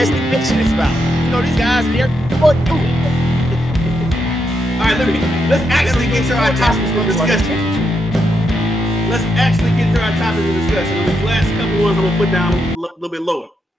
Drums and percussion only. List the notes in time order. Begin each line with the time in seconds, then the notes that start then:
0.12 mid tom
0.33 snare
0.50 snare
0.67 kick
0.85 kick, crash
1.57 kick, open hi-hat
2.30 snare, open hi-hat
2.66 kick
3.03 open hi-hat
3.75 kick, open hi-hat
4.12 kick
4.47 open hi-hat
4.84 kick
5.20 snare, open hi-hat
5.93 kick, open hi-hat
6.67 kick, open hi-hat
7.24 snare
7.39 kick, open hi-hat
8.13 snare, open hi-hat
8.49 kick
8.86 open hi-hat
9.59 kick, open hi-hat
9.96 kick
10.16 snare
10.32 open hi-hat
10.69 kick
11.05 snare, open hi-hat
11.42 kick
11.79 open hi-hat
12.52 kick, open hi-hat